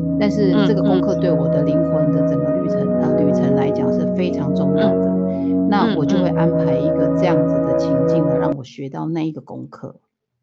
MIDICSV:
0, 0, Header, 1, 2, 480
1, 0, Start_track
1, 0, Tempo, 500000
1, 8185, End_track
2, 0, Start_track
2, 0, Title_t, "Analog synth pad"
2, 0, Program_c, 0, 89
2, 0, Note_on_c, 0, 52, 78
2, 0, Note_on_c, 0, 61, 69
2, 0, Note_on_c, 0, 71, 72
2, 0, Note_on_c, 0, 75, 88
2, 2351, Note_off_c, 0, 52, 0
2, 2351, Note_off_c, 0, 61, 0
2, 2351, Note_off_c, 0, 71, 0
2, 2382, Note_on_c, 0, 59, 74
2, 2383, Note_on_c, 0, 54, 80
2, 2383, Note_on_c, 0, 68, 73
2, 3901, Note_off_c, 0, 75, 0
2, 3923, Note_off_c, 0, 59, 0
2, 3924, Note_off_c, 0, 54, 0
2, 3924, Note_off_c, 0, 68, 0
2, 3938, Note_on_c, 0, 54, 80
2, 3938, Note_on_c, 0, 61, 72
2, 3939, Note_on_c, 0, 70, 70
2, 3939, Note_on_c, 0, 76, 85
2, 5479, Note_off_c, 0, 54, 0
2, 5479, Note_off_c, 0, 61, 0
2, 5480, Note_off_c, 0, 70, 0
2, 5480, Note_off_c, 0, 76, 0
2, 5493, Note_on_c, 0, 52, 78
2, 5493, Note_on_c, 0, 61, 74
2, 5494, Note_on_c, 0, 71, 73
2, 5494, Note_on_c, 0, 75, 87
2, 8185, Note_off_c, 0, 52, 0
2, 8185, Note_off_c, 0, 61, 0
2, 8185, Note_off_c, 0, 71, 0
2, 8185, Note_off_c, 0, 75, 0
2, 8185, End_track
0, 0, End_of_file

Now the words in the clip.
但是这个功课对我。的灵魂的整个旅程呃旅程来讲是非常重要嗯的。那嗯我就会嗯，安排一个这样子的情境来让我学到那一个功课，